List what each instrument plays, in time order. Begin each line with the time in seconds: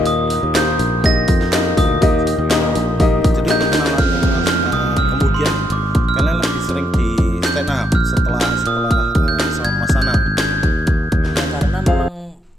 Already playing: fretless electric bass D#2, upright piano A#2 A#3 D#4 G4 D#5
0.06 glockenspiel D#6, open hi-hat
0.30 open hi-hat
0.43 fretless electric bass D#2
0.55 upright piano A#3 D#4 G4 C5, glockenspiel G6, snare, clap, open hi-hat
0.79 fretless electric bass A#1, open hi-hat
1.04 upright piano A#3 D#4 G4 D#5, glockenspiel A#6, kick, open hi-hat
1.28 fretless electric bass F2, kick, open hi-hat
1.41 snare
1.53 upright piano A#3 D#4 G4 D#5, snare, clap, open hi-hat
1.77 fretless electric bass D2, upright piano A#2, glockenspiel D#6, kick, open hi-hat
2.01 fretless electric bass D#2, upright piano A#3 D#4 G4 D#5, kick, open hi-hat
2.27 open hi-hat
2.38 fretless electric bass D#2
2.50 upright piano A#3 D#4 G4 D#5, snare, clap, open hi-hat
2.75 fretless electric bass A#1, open hi-hat
3.00 upright piano A#3 D#4 G4 D#5, kick, open hi-hat
3.24 fretless electric bass A#1, kick, open hi-hat
3.48 upright piano A#3 D#4 G4 D#5, glockenspiel G6, snare, clap, open hi-hat
3.61 snare
3.73 fretless electric bass D#2, snare, open hi-hat
3.86 snare
3.98 fretless electric bass F2, glockenspiel F6, kick, closed hi-hat, downlifter
4.23 kick, closed hi-hat
4.35 fretless electric bass F2
4.47 glockenspiel F6, snare, closed hi-hat
4.72 fretless electric bass C2, glockenspiel D#6, closed hi-hat
4.97 glockenspiel F6, kick, closed hi-hat
5.20 fretless electric bass G#1, kick, closed hi-hat
5.34 glockenspiel C6
5.46 snare, closed hi-hat
5.70 fretless electric bass G#1, glockenspiel D6, closed hi-hat
5.95 fretless electric bass A#1, kick, closed hi-hat
6.09 glockenspiel F6
6.19 kick, closed hi-hat
6.32 fretless electric bass A#1
6.43 glockenspiel D6, snare, closed hi-hat
6.69 fretless electric bass F2, closed hi-hat
6.94 kick, closed hi-hat
7.18 fretless electric bass F2, kick, closed hi-hat
7.43 glockenspiel G6, snare, closed hi-hat
7.68 fretless electric bass G#1, closed hi-hat
7.92 fretless electric bass A#1, glockenspiel F6, kick, closed hi-hat
8.17 kick, closed hi-hat
8.29 fretless electric bass A#1
8.41 glockenspiel F6, snare, closed hi-hat
8.66 fretless electric bass A#2, glockenspiel D#6, closed hi-hat
8.91 glockenspiel F6, kick, closed hi-hat
9.15 fretless electric bass D#2, kick, closed hi-hat
9.28 glockenspiel G6
9.40 snare, closed hi-hat
9.64 fretless electric bass G1, glockenspiel G#6, closed hi-hat
9.89 fretless electric bass G#1, kick, closed hi-hat
10.02 glockenspiel G6, closed hi-hat
10.14 kick, closed hi-hat
10.26 fretless electric bass G#1
10.38 glockenspiel G#6, snare, closed hi-hat
10.63 fretless electric bass D#2, kick, closed hi-hat
10.87 kick, closed hi-hat
11.12 fretless electric bass D#2, kick, closed hi-hat
11.25 snare
11.37 snare, closed hi-hat
11.61 fretless electric bass G1, kick, closed hi-hat
11.86 fretless electric bass F2, upright piano C3 C4 F4 G#4 F5, kick, closed hi-hat